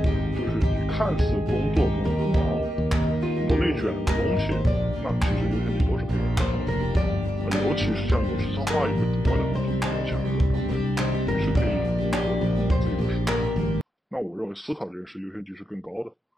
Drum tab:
CP |--------|--x---x-|--x---x-|--x---x-|
BD |o-o-o-o-|o-o-o-o-|o-o-o-o-|o---o---|

CP |--x---x-|--x---x-|
BD |o---o---|o---o---|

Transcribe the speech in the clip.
就是你看似工作中很忙，很多内卷的东西，那其实优先级都是可以往后放的，啊，尤其是像游戏策划一个主观能动性比较强的岗位。你是可以灵活的控制自己的时间的，那我认为思考这件事优先级是更高的。